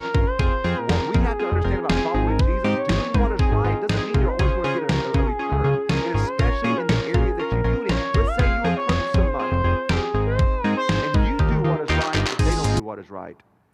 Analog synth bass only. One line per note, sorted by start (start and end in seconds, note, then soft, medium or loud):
0.14 0.25 G1 medium
0.39 0.50 F1 loud
0.64 0.75 F2 loud
0.89 1.00 F1 medium
1.14 1.25 F2 medium
1.52 1.62 F1 loud
1.64 1.75 F1 medium
1.89 2.00 F1 medium
2.14 2.45 G#1 loud
2.64 2.75 G#2 loud
2.89 3.00 G#1 loud
3.14 3.25 G#2 medium
3.52 3.62 G#1 loud
3.64 3.75 G#1 loud
3.89 4.00 G#1 loud
4.15 4.25 C2 medium
4.39 4.50 C#2 loud
4.64 4.74 C#3 loud
4.89 5.00 C#2 medium
5.14 5.25 C#3 medium
5.52 5.62 C#2 loud
5.64 5.75 C#2 medium
5.89 6.00 C#2 loud
6.14 6.24 G#1 medium
6.39 6.50 A#1 loud
6.64 6.75 A#2 loud
6.89 7.00 A#1 loud
7.14 7.25 A#2 medium
7.52 7.62 A#1 loud
7.64 7.75 A#1 medium
7.89 7.99 A#1 loud
8.14 8.25 G1 medium
8.39 8.50 F1 loud
8.64 8.75 F2 loud
8.89 9.00 F1 loud
9.14 9.25 F2 medium
9.52 9.62 F1 loud
9.64 9.74 F1 medium
9.89 9.99 F1 loud
10.14 10.45 G#1 loud
10.64 10.75 G#2 loud
10.89 11.00 G#1 loud
11.14 11.25 G#2 medium
11.39 11.49 D#2 loud
11.52 11.62 D#2 medium
11.64 11.75 D#2 medium
11.89 12.00 D#2 loud
12.14 12.25 G1 medium
12.39 12.49 G#1 loud
12.64 12.75 G#1 loud
12.77 12.80 G#1 loud